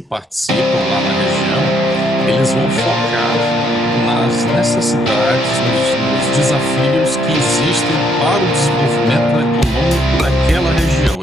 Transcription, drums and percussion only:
9.62 kick loud
9.62 closed hi-hat medium
9.91 closed hi-hat soft
10.20 cross-stick loud
10.20 closed hi-hat medium
10.49 kick medium
10.49 closed hi-hat medium
10.78 kick medium
10.78 closed hi-hat medium
11.07 kick medium
11.07 closed hi-hat medium

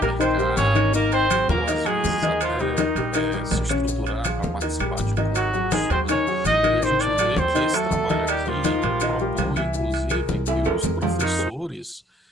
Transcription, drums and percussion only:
0.02 high conga soft
0.02 high timbale medium
0.02 maracas soft
0.21 high conga soft
0.21 high timbale medium
0.21 claves medium
0.21 maracas medium
0.39 high conga soft
0.39 maracas soft
0.57 high conga medium
0.57 high timbale medium
0.57 maracas medium
0.75 high conga medium
0.75 high timbale medium
0.75 claves medium
0.75 maracas soft
0.94 high conga soft
0.94 maracas medium
1.12 high conga soft
1.12 high timbale medium
1.12 maracas soft
1.31 high conga medium
1.31 high timbale medium
1.31 claves medium
1.31 maracas medium
1.49 high conga medium
1.49 maracas soft
1.68 high conga soft
1.68 high timbale medium
1.68 maracas medium
1.86 high conga soft
1.86 high timbale medium
1.86 claves medium
1.86 maracas soft
2.04 high conga medium
2.04 low timbale medium
2.04 maracas medium
2.22 high conga medium
2.22 high timbale medium
2.22 maracas soft
2.41 high conga soft
2.41 high timbale medium
2.41 claves medium
2.41 maracas medium
2.59 high conga soft
2.59 maracas soft
2.77 high conga medium
2.77 high timbale medium
2.77 maracas medium
2.96 high conga soft
2.96 high timbale medium
2.96 maracas soft
3.14 high conga soft
3.14 high timbale medium
3.14 claves medium
3.14 maracas medium
3.32 high conga soft
3.32 maracas soft
3.51 high conga medium
3.51 high timbale medium
3.51 low timbale medium
3.51 maracas medium
3.69 high conga medium
3.69 high timbale medium
3.69 claves medium
3.69 maracas soft
3.88 high conga soft
3.88 maracas medium
4.06 high conga soft
4.06 high timbale medium
4.06 maracas soft
4.24 high conga medium
4.24 high timbale medium
4.24 claves medium
4.24 maracas medium
4.42 high conga medium
4.42 maracas soft
4.61 high conga soft
4.61 high timbale medium
4.61 maracas medium
4.79 high conga soft
4.79 high timbale medium
4.79 claves medium
4.79 maracas soft
4.97 high conga medium
4.97 maracas medium
5.16 high conga medium
5.16 high timbale medium
5.16 maracas soft
5.35 high conga soft
5.35 high timbale medium
5.35 claves medium
5.35 maracas medium
5.54 high conga soft
5.54 maracas soft
5.71 high conga loud
5.71 high timbale medium
5.71 maracas medium
5.90 high conga soft
5.90 high timbale medium
5.90 maracas soft
6.08 high conga soft
6.08 high timbale medium
6.08 claves medium
6.08 maracas medium
6.27 high conga soft
6.27 maracas soft
6.45 high conga medium
6.45 high timbale medium
6.45 maracas medium
6.64 high conga medium
6.64 high timbale medium
6.64 claves medium
6.64 maracas soft
6.82 high conga soft
6.82 maracas medium
7.00 high conga soft
7.00 high timbale medium
7.00 maracas soft
7.18 high conga medium
7.18 high timbale medium
7.18 claves medium
7.18 maracas medium
7.36 high conga medium
7.36 maracas soft
7.55 high conga soft
7.55 high timbale medium
7.55 maracas medium
7.73 high conga soft
7.73 high timbale medium
7.73 claves medium
7.73 maracas soft
7.91 high conga medium
7.91 maracas medium
8.09 high conga medium
8.09 high timbale medium
8.09 maracas soft
8.27 high conga soft
8.27 high timbale medium
8.27 claves medium
8.27 maracas medium
8.45 high conga soft
8.45 maracas soft
8.64 high conga medium
8.64 high timbale medium
8.64 maracas medium
8.82 high conga soft
8.82 high timbale medium
8.82 maracas soft
9.00 high conga soft
9.00 high timbale medium
9.00 claves medium
9.00 maracas medium
9.19 high conga soft
9.19 maracas soft
9.37 high conga medium
9.37 high timbale medium
9.37 low timbale medium
9.37 maracas medium
9.56 high conga medium
9.56 high timbale medium
9.56 claves medium
9.56 maracas soft
9.74 high conga soft
9.74 maracas medium
9.92 high conga soft
9.92 high timbale medium
9.92 maracas soft
10.10 high conga medium
10.10 high timbale medium
10.10 claves medium
10.10 maracas medium
10.28 high conga medium
10.28 maracas soft
10.46 high conga soft
10.46 high timbale medium
10.46 maracas medium
10.64 high conga soft
10.64 high timbale medium
10.64 claves medium
10.64 maracas soft
10.82 high conga medium
10.82 low timbale medium
10.82 maracas medium
11.01 high conga medium
11.01 low timbale medium
11.01 maracas soft
11.20 high conga soft
11.20 high timbale medium
11.20 claves medium
11.20 maracas medium
11.38 high conga soft
11.38 maracas soft

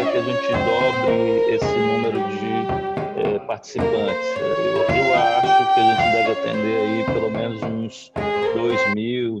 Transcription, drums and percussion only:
0.54 frame drum medium
0.81 frame drum medium
1.08 frame drum medium
1.62 frame drum medium
2.69 frame drum medium
2.97 frame drum medium
3.25 frame drum medium
3.79 frame drum medium
4.88 frame drum medium
5.16 frame drum medium
5.43 frame drum medium
5.98 frame drum medium
7.07 frame drum medium
7.35 frame drum medium
7.62 frame drum medium
8.16 frame drum medium

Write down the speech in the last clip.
é que a gente dobre esse número de é, participantes. Eu, eu acho que a gente deve atender aí pelo menos uns 2.000,